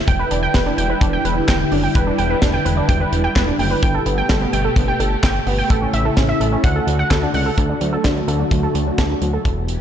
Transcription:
Already playing: string machine E4
0.07 analog synth bass E1, string machine D3 G3, synth pluck G5, kick, closed hi-hat
0.19 synth pluck B4
0.31 analog synth bass E1, synth pluck D4, closed hi-hat
0.43 synth pluck G5
0.54 analog synth bass E1, synth pluck B4, kick, snare, closed hi-hat
0.66 synth pluck D4
0.78 analog synth bass E1, synth pluck G5, closed hi-hat
0.90 synth pluck B4
1.01 analog synth bass E1, synth pluck D4, kick, closed hi-hat
1.13 synth pluck G5
1.25 analog synth bass E1, synth pluck B4, closed hi-hat
1.48 analog synth bass E1, synth pluck G5, kick, snare, clap, closed hi-hat
1.72 analog synth bass F#1, synth pluck D4, open hi-hat
1.83 synth pluck G5
1.95 analog synth bass E1, synth pluck B4, kick, closed hi-hat
2.07 synth pluck D4
2.18 analog synth bass E1, synth pluck G5, closed hi-hat
2.30 synth pluck B4
2.42 analog synth bass E1, synth pluck D4, kick, snare, closed hi-hat
2.54 synth pluck G5
2.65 analog synth bass E1, synth pluck B4, closed hi-hat
2.77 synth pluck D4
2.89 analog synth bass E1, synth pluck G5, kick, closed hi-hat
3.01 synth pluck B4
3.12 analog synth bass E1, closed hi-hat
3.24 synth pluck G5
3.36 analog synth bass E1, synth pluck B4, kick, snare, clap, closed hi-hat
3.48 synth pluck D4
3.59 analog synth bass F#1, synth pluck G5, open hi-hat
3.71 synth pluck B4
3.83 analog synth bass G1, string machine B2 A3 G4, synth pluck G5, kick, closed hi-hat
3.94 synth pluck A4
4.06 analog synth bass G1, synth pluck B3, closed hi-hat
4.18 synth pluck G5
4.29 analog synth bass G1, synth pluck A4, kick, snare, closed hi-hat
4.41 synth pluck B3
4.53 analog synth bass G1, synth pluck G5, closed hi-hat
4.65 synth pluck A4
4.76 analog synth bass G1, synth pluck B3, kick, closed hi-hat
4.88 synth pluck G5
5.00 analog synth bass G1, synth pluck A4, closed hi-hat
5.23 analog synth bass G1, synth pluck G5, kick, snare, clap, closed hi-hat
5.47 analog synth bass G1, synth pluck B3, open hi-hat
5.58 synth pluck G5
5.70 analog synth bass A1, string machine C#3 E4, synth pluck A4, kick, closed hi-hat
5.82 synth pluck C#4
5.93 analog synth bass A1, synth pluck E5, closed hi-hat
6.05 synth pluck A4
6.17 analog synth bass A1, synth pluck C#4, kick, snare, closed hi-hat
6.29 synth pluck E5
6.40 analog synth bass A1, synth pluck A4, closed hi-hat
6.52 synth pluck C#4
6.64 analog synth bass D2, string machine D3 F#4, synth pluck F#5, kick, closed hi-hat
6.76 synth pluck A4
6.87 analog synth bass D2, closed hi-hat
6.99 synth pluck F#5
7.11 analog synth bass D2, synth pluck A4, kick, snare, clap, closed hi-hat
7.23 synth pluck D4
7.34 analog synth bass C#2, synth pluck F#5, open hi-hat
7.46 synth pluck A4
7.58 analog synth bass D2, string machine D3 A3 F#4, synth pluck A4, kick, closed hi-hat
7.69 synth pluck D4
7.81 analog synth bass D2, synth pluck F#3, closed hi-hat
7.93 synth pluck A4
8.04 analog synth bass D2, synth pluck D4, kick, snare, closed hi-hat
8.16 synth pluck F#3
8.28 analog synth bass D2, synth pluck A4, closed hi-hat
8.40 synth pluck D4
8.51 analog synth bass D2, synth pluck F#3, kick, closed hi-hat
8.63 synth pluck A4
8.75 analog synth bass D2, synth pluck D4, closed hi-hat
8.87 synth pluck F#3
8.98 analog synth bass D2, synth pluck A4, kick, snare, closed hi-hat
9.10 synth pluck D4
9.22 analog synth bass D2, synth pluck F#3, closed hi-hat
9.34 synth pluck A4
9.45 analog synth bass E1, string machine E3 B3 G4, kick, closed hi-hat
9.68 closed hi-hat

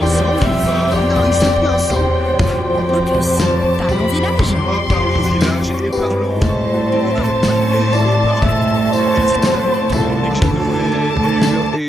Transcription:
Already playing: cello section E2, upright piano G3 C4 F4 G4, steel-string acoustic guitar C4 G4 C5, string section C4 G4 D5 C6, flugelhorn D5, violin section G5
0.41 cello section F2, steel-string acoustic guitar G3, upright piano C4, flugelhorn E5, kick, floor tom
0.91 steel-string acoustic guitar G4, upright piano G4, flugelhorn D5, tambourine
1.16 floor tom
1.40 upright piano C4, steel-string acoustic guitar C4, snare, tambourine
1.90 cello section E2, upright piano G4, steel-string acoustic guitar C5, flugelhorn C5, floor tom, tambourine
2.39 cello section F2, steel-string acoustic guitar F3, upright piano F3, string section D6, kick, floor tom, tambourine
2.89 steel-string acoustic guitar C4, upright piano C4
3.13 cello section F2, floor tom
3.38 upright piano F4, steel-string acoustic guitar G4, violin section A5, snare, tambourine
3.89 cello section F2, upright piano G4, steel-string acoustic guitar C5, violin section B5, floor tom, tambourine
4.39 steel-string acoustic guitar G3, upright piano C4, violin section C6, kick, floor tom
4.90 cello section F2, steel-string acoustic guitar G4, upright piano G4, kick, tambourine
5.15 floor tom
5.41 steel-string acoustic guitar C4, upright piano C4, snare, tambourine
5.91 cello section G2, upright piano G4, flugelhorn B4, tambourine
6.41 steel-string acoustic guitar A2, cello section A2, upright piano A3, string section A4 E5 C6, flugelhorn C5, violin section A5, kick, floor tom, tambourine
6.92 steel-string acoustic guitar C4, upright piano E4
7.18 flugelhorn C5, floor tom
7.42 cello section A2, upright piano A3, steel-string acoustic guitar A4, snare, tambourine
7.93 upright piano E4, steel-string acoustic guitar C5, flugelhorn D5, tambourine
8.42 cello section A2, steel-string acoustic guitar A3, upright piano A3, string section D5, flugelhorn E5, kick, floor tom
8.92 upright piano E4, steel-string acoustic guitar A4, flugelhorn C5, tambourine
9.17 floor tom
9.42 upright piano A3, steel-string acoustic guitar C4, snare, tambourine
9.92 cello section C2, upright piano E4, flugelhorn A4, steel-string acoustic guitar C5, floor tom, tambourine
10.42 cello section D2, steel-string acoustic guitar D3, upright piano D3, string section D5 A5 D6, violin section A5, kick, floor tom, tambourine
10.92 upright piano A3, steel-string acoustic guitar D4
11.16 cello section D2, floor tom
11.42 upright piano D4, steel-string acoustic guitar E4, snare, tambourine

